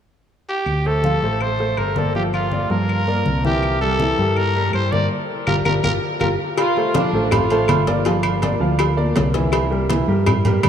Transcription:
0.49 G4
0.66 D2, high conga, claves
0.85 A3 A4 C5, high conga
1.04 F3 F4 F5, high conga
1.22 A1 A3 A4 C5, high conga
1.41 C5, high conga, claves
1.59 A3 A4 C5, high conga
1.77 G1 A#4, high conga, claves
1.96 A#3 A4 A#4 D5, high conga
2.15 F3 F4 G4 F5, high conga
2.34 F4, high conga, claves
2.52 A#3 A#4 D5, high conga
2.70 G2 F3 F4 A#4 F5, high conga
2.89 high conga, claves
3.07 A#3 A#4 D5, high conga
3.26 C2, high conga
3.44 E3 E4 G4 E5, high conga
3.63 high conga, claves
3.81 G3 G4 A4 A#4, high conga
4.00 E3 E4 E5, high conga
4.18 G2 G3 G4 A#4, high conga
4.36 A#4, high conga, claves
4.56 G3 G4 A#4, high conga
4.73 G2 C5, high conga, claves
4.92 A#3 A#4 D5, high conga
5.47 G1 F4 G4 A#4, high conga, claves
5.65 G1 F4 G4 A#4, high conga, claves
5.83 G1 F4 G4 A#4, high conga, claves
6.20 G1 F4 G4 A#4, high conga, claves
6.58 F4, cowbell, high conga, low agogo, claves
6.77 A3 A4 C5, high conga
6.94 F3 D4 F4 F5, cowbell, high conga, low timbale, low agogo
7.13 A1 A3 A4 C5
7.31 F4, cowbell, high conga, low conga, low agogo, claves
7.50 A3 A4 C5, high conga, low agogo
7.68 G1, cowbell, high conga, low timbale, low agogo, claves
7.87 A#3 A#4 D5, cowbell, high conga
8.05 F3 F4 F5, cowbell, high conga, low agogo
8.23 high conga, low agogo, claves
8.42 A#3 A#4 D5, cowbell, high conga, low timbale, low agogo
8.60 D2 F3 F4 F5
8.79 cowbell, high conga, low agogo, claves
8.97 A#3 A#4 D5, high conga
9.15 C2, cowbell, high conga, low timbale, low agogo
9.34 E3 E4 E5, cowbell, high conga
9.52 cowbell, high conga, low agogo, claves
9.71 G3 G4 A#4, high conga
9.89 E3 E4 E5, cowbell, high conga, low timbale, low agogo
10.08 G2 G3 G4 A#4
10.26 cowbell, high conga, low conga, low agogo, claves
10.45 G3 G4 A#4, high conga, low conga, low agogo
10.63 G2, cowbell, high conga, low timbale, low agogo, claves

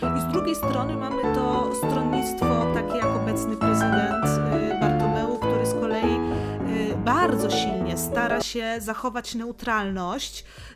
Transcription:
0.02 E2 E3 E5 E6
0.33 G#3 D4 E4 D5 D6
0.62 A1 A2 C#5 C#6
0.93 A3 C#4 E4
1.11 B4 B5
1.23 D2 D3 A4 A5
1.53 A3 C#4 F#4 B4 B5
1.82 D#2 D#3 A4 A5
2.12 A3 C4 F#4 F#5
2.41 E2 E3 D5 D6
2.61 B4 B5
2.72 G#3 D4 F4
2.90 E5 E6
3.02 A1 A2 C#5 C#6
3.32 A3 C#4 E4
3.61 A1 A2 E5 E6
3.81 G5 G6
3.92 A3 C#4 G4 F#5 F#6
4.11 E5 E6
4.22 D2 D3 D5 D6
4.52 A3 D4 E4 F#4 E5
4.70 F#4 F#5
4.81 D2 D3 F4 F5
5.00 A4 A5
5.12 A3 D4 F4
5.41 A1 A2 B4 B5
5.73 A3 D4 F4
5.91 A4 A5
6.02 E2 E3 G#4 G#5
6.31 G#1 G#2
6.60 F#1 F#2
6.90 G#1 G#2
7.21 A2 C#4 A4
7.39 F#4 D5
7.52 E3 A3 C#4 A4 F#5
7.70 A4 E5
7.80 E2
8.11 E3 A3 C#4 E4 C#5
8.30 G#4 E5

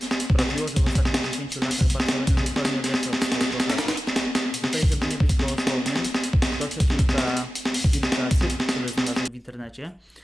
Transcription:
0.01 closed hi-hat
0.11 snare
0.20 closed hi-hat
0.30 kick
0.39 snare, closed hi-hat
0.49 snare
0.58 closed hi-hat
0.68 closed hi-hat
0.76 kick, closed hi-hat
0.86 snare
0.95 kick, closed hi-hat
1.05 snare
1.14 snare, closed hi-hat
1.24 snare
1.33 closed hi-hat
1.52 closed hi-hat
1.62 snare
1.71 open hi-hat
1.81 kick
1.90 closed hi-hat
2.00 snare
2.08 snare, closed hi-hat
2.27 kick, closed hi-hat
2.37 snare
2.46 closed hi-hat
2.56 snare
2.65 snare, closed hi-hat
2.84 snare, closed hi-hat
2.94 snare
3.03 closed hi-hat
3.13 snare
3.22 snare, closed hi-hat
3.32 snare, closed hi-hat
3.41 snare, closed hi-hat
3.51 snare
3.60 snare, closed hi-hat
3.70 snare, closed hi-hat
3.78 snare, closed hi-hat
3.88 snare, closed hi-hat
3.97 closed hi-hat
4.07 snare
4.16 snare, closed hi-hat
4.35 snare, closed hi-hat
4.54 closed hi-hat
4.64 snare
4.73 open hi-hat
4.83 kick
4.92 closed hi-hat
5.02 snare
5.11 closed hi-hat
5.20 kick
5.29 kick, closed hi-hat
5.39 snare
5.48 closed hi-hat
5.58 snare
5.67 snare, closed hi-hat
5.86 snare, closed hi-hat
5.96 snare
6.05 closed hi-hat
6.14 snare
6.24 closed hi-hat
6.33 kick
6.42 snare, closed hi-hat
6.52 snare
6.61 closed hi-hat
6.71 closed hi-hat
6.80 kick, closed hi-hat
6.90 snare
6.99 kick, closed hi-hat
7.09 snare
7.18 snare, closed hi-hat
7.28 snare
7.37 closed hi-hat
7.55 closed hi-hat
7.65 snare
7.74 open hi-hat
7.84 kick
7.93 closed hi-hat
8.03 snare
8.12 snare, closed hi-hat
8.31 kick, closed hi-hat
8.41 snare
8.50 closed hi-hat
8.60 snare
8.69 snare, closed hi-hat
8.88 closed hi-hat
8.98 snare
9.06 closed hi-hat
9.16 snare

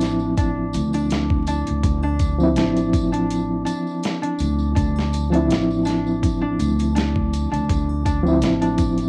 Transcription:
Already playing: A1 F3 C4 D4 E4
0.00 snare, closed hi-hat, tambourine
0.19 tambourine
0.37 D4, kick, closed hi-hat, tambourine
0.73 D2, closed hi-hat, tambourine
0.93 D4, closed hi-hat, tambourine, triangle
1.10 snare, closed hi-hat, tambourine
1.30 kick
1.47 D4, closed hi-hat, tambourine
1.67 D2, closed hi-hat, tambourine
1.83 D2, kick, closed hi-hat, tambourine
2.03 D4, triangle
2.19 kick, closed hi-hat, tambourine
2.38 F3 C4, tambourine
2.43 E4
2.56 A1 D4, snare, closed hi-hat, tambourine
2.77 closed hi-hat, tambourine
2.93 kick, closed hi-hat, tambourine
3.12 D4, closed hi-hat, tambourine
3.30 closed hi-hat, tambourine
3.65 D4, closed hi-hat, tambourine
3.87 tambourine
4.03 snare, closed hi-hat, tambourine
4.22 D4, closed hi-hat
4.39 D2, closed hi-hat, tambourine
4.59 tambourine
4.75 D2 D4, kick, closed hi-hat, tambourine
4.96 snare, triangle
5.13 closed hi-hat, tambourine
5.30 F3 C4 D4, closed hi-hat, tambourine
5.35 E4
5.50 A1, snare, closed hi-hat, tambourine
5.71 tambourine
5.85 D4, snare, closed hi-hat, tambourine
6.07 tambourine
6.23 kick, closed hi-hat, tambourine
6.41 D4
6.59 D2, closed hi-hat, tambourine
6.79 closed hi-hat, tambourine, triangle
6.95 D4, snare, closed hi-hat, tambourine
7.16 kick
7.33 closed hi-hat, tambourine
7.51 D2 D4, closed hi-hat, tambourine
7.69 D2, kick, closed hi-hat, tambourine
7.89 triangle
8.05 D4, kick, closed hi-hat, tambourine
8.23 F3 C4, tambourine
8.28 E4
8.41 A1, snare, closed hi-hat, tambourine
8.61 D4, closed hi-hat, tambourine
8.78 kick, closed hi-hat, tambourine
8.98 closed hi-hat, tambourine

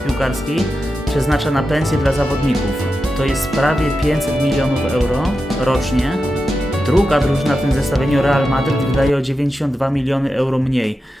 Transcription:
Already playing: C#4 D4 F#4 A4 B4
0.09 G1 A#3 D4 G4 A4 A#4, kick, closed hi-hat
0.22 closed hi-hat
0.34 A#3 D4 G4 A4, closed hi-hat
0.46 closed hi-hat
0.58 G1 A#3 D4 G4 A#4, snare
0.70 closed hi-hat
0.82 A1 A#3 D4 G4 A4, closed hi-hat
0.95 closed hi-hat
1.07 A1 D4 E4 G4 A4, kick, closed hi-hat
1.19 closed hi-hat
1.32 A1 D4 E4 G4 A4, kick, closed hi-hat
1.44 closed hi-hat
1.56 A1 D4 E4 G4 B4, high tom
1.80 A1 D4 E4 G4 A4, mid tom
1.93 floor tom
2.04 F#1 C#3 F#3 A3 C#4 E4 F#4 A4, kick, crash
2.18 closed hi-hat
2.30 F#1 C#4 E4 F#4 B4, muted clean electric guitar stroke, closed hi-hat
2.42 C#4 E4 A4, closed hi-hat
2.54 F#1 C#4 E4 F#4 A4 B4, muted clean electric guitar stroke, snare
2.67 C#4 E4 A4, closed hi-hat
2.79 F#2 C#4 E4 F#4 A4, closed hi-hat
2.91 muted clean electric guitar stroke, closed hi-hat
3.04 F#1 C#4 E4 F#4 B4 C#5, muted clean electric guitar stroke, kick, closed hi-hat
3.16 muted clean electric guitar stroke, closed hi-hat
3.28 F#1 C#4 E4 F#4 A4 B4 E5, kick, closed hi-hat
3.41 muted clean electric guitar stroke, closed hi-hat
3.52 F#1 C#4 E4 F#4 A4 E5, snare
3.65 muted clean electric guitar stroke, closed hi-hat
3.76 F#1 C#4 E4 F#4 A4, muted clean electric guitar stroke, kick, open hi-hat
3.89 C#4 E4 A4, closed hi-hat
4.01 E1 D3 G3 B3 D4 E4 G4 D5, kick, closed hi-hat
4.14 D4 G4 B4, closed hi-hat
4.26 E1 B3 D4 E4 G4 A4 B4, closed hi-hat
4.39 muted clean electric guitar stroke, closed hi-hat
4.51 E1 B3 D4 E4 G4, muted clean electric guitar stroke, snare
4.64 muted clean electric guitar stroke, closed hi-hat
4.75 E2 B3 D4 E4 G4 B4, closed hi-hat
4.89 muted clean electric guitar stroke, closed hi-hat
5.00 E1 B3 D4 E4 A4 B4, muted clean electric guitar stroke, kick, closed hi-hat
5.13 muted clean electric guitar stroke, closed hi-hat
5.24 E1 B3 D4 E4 G4 B4, kick, closed hi-hat
5.37 D4 G4 B4, closed hi-hat
5.49 E1 B3 D4 E4 G4, snare
5.62 muted clean electric guitar stroke, closed hi-hat
5.74 F#1 F#3 A3 D4 F#4 A4, kick, open hi-hat
5.86 muted clean electric guitar stroke, closed hi-hat
5.98 D4 F#4 A4, kick, closed hi-hat
6.12 closed hi-hat
6.22 F#1 A3 D4 F#4 A4, muted clean electric guitar stroke, closed hi-hat
6.35 D4 F#4 A4, closed hi-hat
6.47 F#1 A3 D4 F#4 A4 B4, muted clean electric guitar stroke, snare
6.60 D4 F#4 A4, closed hi-hat
6.71 F#2 A3 D4 F#4 A4 C#5, closed hi-hat
6.84 muted clean electric guitar stroke, closed hi-hat
6.96 F#1 A3 D4 F#4 A4, muted clean electric guitar stroke, kick, closed hi-hat
7.09 muted clean electric guitar stroke, closed hi-hat
7.20 F#1 A3 D4 F#4 A4 B4 D5, kick, closed hi-hat
7.34 muted clean electric guitar stroke, closed hi-hat
7.45 F#1 A3 D4 F#4 A4 D5, snare
7.58 muted clean electric guitar stroke, closed hi-hat
7.70 G1 A3 D4 F#4 A4 B4, muted clean electric guitar stroke, kick, open hi-hat
7.83 D4 F#4 A4, closed hi-hat
7.95 A1 C#3 E3 A3 C#4 E4 A4 C#5, muted clean electric guitar stroke, kick, high tom
8.07 C#4 E4 A4, high tom
8.20 A1 A3 C#4 E4 F#4 A4
8.32 muted clean electric guitar stroke, high tom
8.44 A1 A3 C#4 E4 B4, muted clean electric guitar stroke, mid tom
8.56 muted clean electric guitar stroke
8.69 A2 A3 C#4 E4 A4 B4, mid tom
8.81 muted clean electric guitar stroke, mid tom
8.93 A1 A3 C#4 E4 A4, muted clean electric guitar stroke, kick
9.05 C#4 E4 A4, mid tom

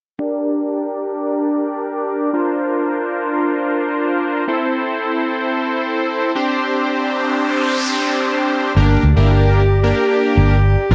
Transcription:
0.19 D4 G4 A#4 D5
2.33 D4 F4 A#4 C5
4.48 C4 E4 A4 C5
6.35 C4 D4 G4 C5
6.62 noise sweep
8.76 G1 A#3 D4 G4 A#4 D5 A#5
9.03 D2
9.16 G1 A#3 D4 E4 G4 A#4
9.30 G4
9.83 A#3 D4 G4 A#4
10.37 G1
10.91 A#1 C4 D4 F4 A#4 D5 C6

